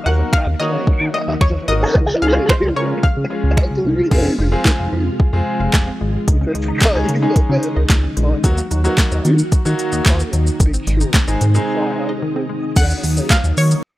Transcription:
Already playing: string machine D#3 F#3 A#3 F#4
0.06 analog synth bass D#2, grand piano A#3 D#4 F#4 A#4, synth pluck F#5
0.33 synth pluck F5, finger snap, kick
0.47 analog synth bass D#2
0.60 analog synth bass D#3, grand piano A#3 D#4 F#4 C#5, synth pluck D#5
0.87 analog synth bass D#3, kick
1.01 analog synth bass D#3
1.14 synth pluck D#5
1.28 analog synth bass D#2
1.41 analog synth bass D#2, synth pluck C#5, finger snap, kick
1.68 analog synth bass G#1, grand piano A#3 D#4 F#4 A#4, synth pluck D#5
1.95 analog synth bass C#2, string machine C#3 F3 G#3 F4, kick
2.22 analog synth bass C#2, grand piano G#3 C#4 F4 G#4, synth pluck F5
2.49 synth pluck C5, finger snap, kick
2.63 analog synth bass C#2
2.76 analog synth bass C#3, grand piano G#3 C#4 F4 A#4, synth pluck C#5
3.03 analog synth bass C#3, synth pluck F5, kick
3.17 analog synth bass C#3
3.30 grand piano G#3 C#4 F4 G#4
3.44 analog synth bass C#2
3.57 finger snap, kick
3.71 analog synth bass C#2
3.84 analog synth bass C2
4.11 analog synth bass F1, synth arpeggio sound F3, grand piano G#3 C4 F4 G#4, kick, crash
4.25 synth arpeggio sound C4
4.38 analog synth bass F1, synth arpeggio sound G#3, grand piano F4 G#4
4.52 grand piano G#3 C4 F4 G#4, synth arpeggio sound F4
4.65 synth arpeggio sound C4, kick, snare, clap
4.79 analog synth bass F1, synth arpeggio sound F5
4.93 analog synth bass F2, synth arpeggio sound F3
5.19 analog synth bass F2, grand piano F4 G#4, kick
5.33 analog synth bass F2, grand piano G#3 C4 F4 G#4, synth arpeggio sound F4
5.60 analog synth bass F1, synth arpeggio sound F5
5.73 analog synth bass F1, synth arpeggio sound F3, kick, snare, clap
5.87 synth arpeggio sound C4
6.01 analog synth bass G#1, synth arpeggio sound G#3
6.28 analog synth bass C#2, string machine C#3 D#3 D#4, synth arpeggio sound D#3, kick, closed hi-hat
6.41 synth arpeggio sound C#4
6.55 analog synth bass C#2, synth arpeggio sound G#3, closed hi-hat
6.68 synth arpeggio sound D#4
6.82 synth arpeggio sound C#4, kick, snare, clap, closed hi-hat
6.95 analog synth bass C#2, grand piano G#3 C#4 D#4 G#4, synth arpeggio sound D#5
7.09 analog synth bass C#3, synth arpeggio sound D#3, closed hi-hat
7.22 grand piano G#3 C#4 D#4 G#4
7.36 kick, closed hi-hat
7.49 analog synth bass C#3, synth arpeggio sound D#4
7.63 closed hi-hat
7.76 analog synth bass C#2, synth arpeggio sound D#5
7.90 analog synth bass C#2, synth arpeggio sound D#3, kick, snare, clap, closed hi-hat
8.03 synth arpeggio sound C#4
8.17 analog synth bass A#1, synth arpeggio sound G#3, closed hi-hat
8.44 analog synth bass D#2, synth arpeggio sound D#3, grand piano F#3 A#3 D#4 F#4, string machine F#3 A#3 F#4, kick, closed hi-hat, shaker
8.58 synth arpeggio sound A#3, shaker
8.71 analog synth bass D#2, synth arpeggio sound F#3, grand piano D#4 F#4, closed hi-hat, shaker
8.84 grand piano F#3 A#3 D#4 F#4, synth arpeggio sound D#4, shaker
8.98 synth arpeggio sound A#3, kick, snare, clap, closed hi-hat, shaker
9.12 analog synth bass D#2, synth arpeggio sound D#5, shaker
9.25 analog synth bass D#3, synth arpeggio sound D#3, closed hi-hat, shaker
9.39 shaker
9.52 analog synth bass D#3, grand piano D#4 F#4, kick, closed hi-hat, shaker
9.65 analog synth bass D#3, grand piano F#3 A#3 D#4 F#4, synth arpeggio sound D#4, shaker
9.79 closed hi-hat, shaker
9.92 analog synth bass D#2, synth arpeggio sound D#5, shaker
10.06 analog synth bass D#2, synth arpeggio sound D#3, kick, snare, clap, closed hi-hat, shaker
10.20 synth arpeggio sound A#3, shaker
10.33 analog synth bass D#2, synth arpeggio sound F#3, closed hi-hat, shaker
10.47 shaker
10.60 analog synth bass G#1, synth arpeggio sound D#3, string machine G#3 D#4, kick, closed hi-hat, shaker
10.74 synth arpeggio sound C4, shaker
10.87 analog synth bass G#1, synth arpeggio sound G#3, closed hi-hat, shaker
11.01 synth arpeggio sound D#4, shaker
11.14 synth arpeggio sound C4, kick, snare, clap, closed hi-hat, shaker
11.28 analog synth bass G#1, grand piano G#3 C4 D#4 G#4, synth arpeggio sound D#5, shaker
11.41 analog synth bass G#2, synth arpeggio sound D#3, closed hi-hat, shaker
11.55 grand piano G#3 C4 D#4 G#4, shaker
11.82 synth arpeggio sound D#4
12.09 synth arpeggio sound D#5
12.22 synth arpeggio sound D#3
12.36 synth arpeggio sound C4
12.49 synth arpeggio sound G#3
12.76 analog synth bass D#2, string machine D#3 F#3 D#4, synth pluck F#5, kick, closed hi-hat, crash, shaker
12.90 shaker
13.03 analog synth bass D#2, open hi-hat, shaker
13.17 shaker
13.30 synth pluck F5, kick, snare, clap, closed hi-hat, shaker
13.44 analog synth bass D#2, shaker
13.57 analog synth bass D#3, synth pluck C#5, open hi-hat, shaker
13.71 shaker

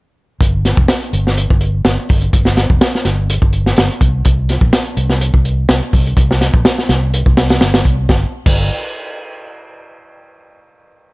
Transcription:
0.41 fingered electric bass G1, kick, closed hi-hat
0.65 snare, closed hi-hat
0.77 fingered electric bass F1, kick
0.88 snare, closed hi-hat
1.03 closed hi-hat
1.13 fingered electric bass G1, closed hi-hat
1.27 snare
1.38 closed hi-hat
1.50 fingered electric bass G1, kick
1.61 closed hi-hat
1.85 fingered electric bass G1, snare, closed hi-hat
2.09 fingered electric bass G1, kick, open hi-hat
2.22 closed hi-hat
2.33 fingered electric bass G1, kick, closed hi-hat
2.45 snare
2.57 snare, closed hi-hat
2.70 fingered electric bass F1, kick
2.81 snare, closed hi-hat
2.95 snare
3.05 fingered electric bass G1, snare, closed hi-hat
3.30 closed hi-hat
3.42 fingered electric bass G1, kick
3.53 closed hi-hat
3.66 snare
3.77 fingered electric bass G1, snare, closed hi-hat
3.91 closed hi-hat
4.01 fingered electric bass C2, kick, closed hi-hat
4.25 fingered electric bass C2, kick, closed hi-hat
4.49 snare, closed hi-hat
4.61 fingered electric bass A#1, kick
4.73 snare, closed hi-hat
4.85 closed hi-hat
4.97 fingered electric bass C2, closed hi-hat
5.10 snare
5.21 closed hi-hat
5.34 fingered electric bass C2, kick
5.45 closed hi-hat
5.69 fingered electric bass C2, snare, closed hi-hat
5.93 fingered electric bass C2, kick, open hi-hat
6.07 closed hi-hat
6.17 fingered electric bass C2, kick, closed hi-hat
6.31 snare
6.41 snare, closed hi-hat
6.54 fingered electric bass A#1, kick
6.65 snare, closed hi-hat
6.78 snare
6.89 fingered electric bass C2, snare, closed hi-hat
7.14 closed hi-hat
7.26 fingered electric bass C2, kick
7.37 snare, closed hi-hat
7.50 snare, closed hi-hat
7.61 fingered electric bass G1, snare, closed hi-hat
7.74 snare, closed hi-hat
7.85 fingered electric bass C2, kick, closed hi-hat
8.09 fingered electric bass G1, kick, snare
8.46 fingered electric bass G1, kick, crash

